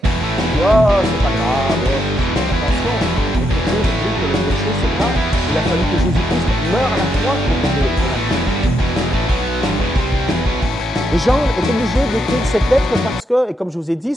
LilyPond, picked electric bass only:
\new Staff \with { instrumentName = "Picked electric bass" } { \clef bass \time 4/4 \key e \minor \tempo 4 = 182 e,,8 a,,8 e,,8 g,,8 e,,8 e,,4 a,,8~ | a,,8 fis,,4 g,,4 e,,8 c,8 e,8 | e,,8 a,,8 e,,8 g,,8 e,,8 e,,4 a,,8~ | a,,8 fis,,4 g,,4 e,,8 c,8 e,8 |
e,,8 a,,8 e,,8 g,,8 e,,8 e,,4 a,,8~ | a,,8 fis,,4 g,,4 e,,8 c,8 e,8 | e,,8 a,,8 e,,8 g,,8 e,,8 e,,4 a,,8 | b,,4 g,,8 e,,8 c,4 e,,8 b,,8 |
\key a \mixolydian a,,8 a,,8 a,,4 a,,4 e,8 a,,8 | b,,8 b,,8 b,,4 b,,4 fis,8 b,,8 | }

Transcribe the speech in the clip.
On dit oh c'est pas grave, oh c'est si. Attention, l'Écriture dit que le péché c'est grave. Il a fallu que Jésus-Christ meure à la croix pour régler le problème du péché. Et Jean est obligé d'écrire cette lettre parce que, et comme je vous ai dit,